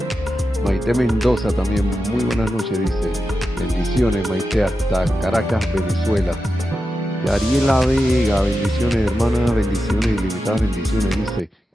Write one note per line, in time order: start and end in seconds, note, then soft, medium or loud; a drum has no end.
0.00 0.64 D3 medium
0.00 0.69 D3 medium
0.00 0.64 F3 medium
0.00 0.69 A3 medium
0.00 0.65 C4 medium
0.00 0.69 E4 medium
0.00 0.68 F4 medium
0.00 0.68 A#4 soft
0.00 0.69 C5 medium
0.00 0.12 C5 loud
0.00 0.64 E5 medium
0.11 0.37 D2 medium
0.11 0.57 C5 loud
0.11 kick medium
0.11 clap medium
0.11 high bongo medium
0.11 shaker medium
0.27 cross-stick loud
0.27 shaker medium
0.39 0.68 C2 loud
0.39 shaker medium
0.54 0.69 A4 medium
0.54 shaker soft
0.64 1.06 A#1 loud
0.64 2.81 A#2 medium
0.64 2.85 G#3 medium
0.64 2.82 A#3 medium
0.64 2.85 A#3 medium
0.64 0.74 C4 soft
0.64 2.85 C#4 medium
0.64 2.32 G#4 medium
0.64 kick loud
0.64 low conga medium
0.64 shaker medium
0.68 2.84 G#4 medium
0.68 2.84 C5 medium
0.73 2.86 C#4 medium
0.82 shaker soft
0.94 low bongo medium
0.94 shaker medium
1.09 1.46 A#1 loud
1.09 cross-stick medium
1.09 low bongo medium
1.09 shaker medium
1.22 kick medium
1.22 clap loud
1.22 high bongo medium
1.22 shaker medium
1.37 cross-stick medium
1.37 shaker medium
1.49 2.06 A#1 loud
1.49 shaker medium
1.65 shaker soft
1.76 kick loud
1.76 low conga medium
1.76 shaker medium
1.92 low bongo medium
1.92 shaker soft
2.04 2.29 C2 medium
2.04 low conga medium
2.04 shaker medium
2.19 low bongo medium
2.19 shaker medium
2.32 kick medium
2.32 clap medium
2.32 high bongo medium
2.32 shaker medium
2.47 cross-stick loud
2.47 shaker medium
2.59 2.89 G4 medium
2.59 cross-stick medium
2.59 shaker medium
2.74 shaker soft
2.84 3.26 F1 loud
2.84 5.02 F3 medium
2.84 5.05 F3 medium
2.84 5.02 C4 medium
2.84 5.03 D#4 medium
2.84 5.05 D#4 medium
2.84 5.05 G#4 medium
2.84 3.32 G#4 loud
2.84 5.05 G5 medium
2.84 kick loud
2.84 low conga medium
2.84 shaker medium
2.88 5.05 G#4 medium
2.88 5.04 G5 medium
3.02 shaker soft
3.14 low bongo medium
3.14 shaker medium
3.29 3.66 F1 loud
3.29 3.44 A4 medium
3.29 cross-stick medium
3.29 low bongo medium
3.29 shaker soft
3.42 3.59 G#4 medium
3.42 kick medium
3.42 clap loud
3.42 high bongo medium
3.42 shaker medium
3.57 3.72 D#4 medium
3.57 cross-stick medium
3.57 shaker medium
3.70 4.21 F1 medium
3.70 4.14 F4 loud
3.70 shaker medium
3.85 shaker soft
3.97 kick loud
3.97 low conga medium
3.97 shaker medium
4.12 4.27 A4 loud
4.12 low bongo medium
4.12 shaker soft
4.25 4.55 G#4 medium
4.25 cross-stick medium
4.25 low conga medium
4.25 shaker medium
4.39 low bongo medium
4.39 shaker medium
4.52 4.77 G1 loud
4.52 4.70 C5 loud
4.52 kick medium
4.52 clap medium
4.52 high bongo medium
4.52 shaker medium
4.67 4.80 G#4 loud
4.67 cross-stick loud
4.67 shaker medium
4.79 5.08 F1 medium
4.79 4.93 C5 loud
4.79 shaker medium
4.94 shaker soft
5.04 5.46 E2 loud
5.04 6.68 E3 medium
5.04 7.25 E3 medium
5.04 7.25 G3 medium
5.04 6.68 B3 medium
5.04 7.25 D4 medium
5.04 6.69 D4 medium
5.04 6.69 D5 loud
5.04 7.25 F#5 medium
5.04 kick loud
5.04 low conga medium
5.04 shaker medium
5.09 6.70 F#4 medium
5.09 6.71 G4 medium
5.22 shaker soft
5.35 low bongo medium
5.35 shaker medium
5.49 5.86 E2 loud
5.49 cross-stick medium
5.49 low bongo medium
5.49 shaker soft
5.62 kick medium
5.62 clap loud
5.62 high bongo medium
5.62 shaker medium
5.77 cross-stick loud
5.77 shaker medium
5.90 6.41 E2 medium
5.90 shaker medium
6.05 shaker soft
6.17 kick loud
6.17 low conga medium
6.17 shaker medium
6.32 low bongo medium
6.32 shaker soft
6.45 6.70 F2 medium
6.45 cross-stick medium
6.45 low conga medium
6.45 shaker medium
6.59 low bongo medium
6.59 shaker medium
6.71 7.27 E3 medium
6.71 7.27 B3 medium
6.71 7.27 D4 medium
6.71 7.28 F#4 medium
6.71 7.28 A4 medium
7.24 7.66 D2 loud
7.24 9.42 D3 medium
7.24 9.45 D3 medium
7.24 9.45 F3 medium
7.24 9.43 A3 medium
7.24 9.45 C4 medium
7.24 9.43 E4 medium
7.24 7.79 D5 loud
7.24 9.45 E5 medium
7.24 kick loud
7.24 crash loud
7.24 downlifter medium
7.24 shaker medium
7.29 9.44 F4 medium
7.29 9.45 C5 medium
7.42 shaker medium
7.55 open hi-hat soft
7.55 shaker medium
7.70 8.06 D2 loud
7.70 cross-stick loud
7.70 shaker medium
7.82 kick medium
7.82 clap loud
7.82 shaker medium
7.97 cross-stick loud
7.97 shaker medium
8.10 8.49 C2 loud
8.10 9.22 C5 loud
8.10 open hi-hat soft
8.10 shaker medium
8.25 shaker medium
8.37 kick loud
8.37 shaker medium
8.52 shaker soft
8.65 8.90 D2 medium
8.65 cross-stick loud
8.65 open hi-hat medium
8.65 shaker loud
8.80 shaker medium
8.92 9.18 D2 medium
8.92 kick medium
8.92 clap medium
8.92 shaker medium
9.07 cross-stick loud
9.07 shaker medium
9.20 9.45 C2 medium
9.20 9.48 A4 loud
9.20 open hi-hat soft
9.20 shaker medium
9.35 shaker medium
9.45 9.86 A#1 loud
9.45 11.08 A#2 medium
9.45 11.40 G#3 medium
9.45 11.09 A#3 medium
9.45 11.40 A#3 medium
9.45 11.40 C#4 medium
9.45 11.09 C#4 medium
9.45 9.99 A#4 medium
9.45 kick loud
9.45 shaker medium
9.49 11.10 G#4 medium
9.49 11.11 C5 medium
9.63 shaker soft
9.75 open hi-hat medium
9.75 shaker medium
9.90 10.26 A#1 loud
9.90 cross-stick loud
9.90 shaker medium
10.02 kick medium
10.02 clap loud
10.02 shaker medium
10.18 cross-stick loud
10.18 shaker medium
10.30 open hi-hat medium
10.30 shaker medium
10.45 shaker medium
10.58 kick loud
10.58 shaker medium
10.73 shaker soft
10.85 11.36 G#1 medium
10.85 open hi-hat medium
10.85 shaker loud
11.00 shaker medium
11.11 11.40 A#2 medium
11.11 11.40 A#3 medium
11.11 11.40 C#4 medium
11.11 11.40 G#4 medium
11.11 11.21 B4 medium
11.11 kick loud
11.11 clap medium
11.11 shaker medium
11.21 11.40 C5 medium
11.28 cross-stick loud
11.28 shaker medium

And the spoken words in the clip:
Maite Mendoza también, muy buenas noches, dice. Bendiciones, Maite, hasta Caracas, Venezuela. Yariela Vega, bendiciones, hermanas, bendiciones ilimitadas, bendiciones, dice.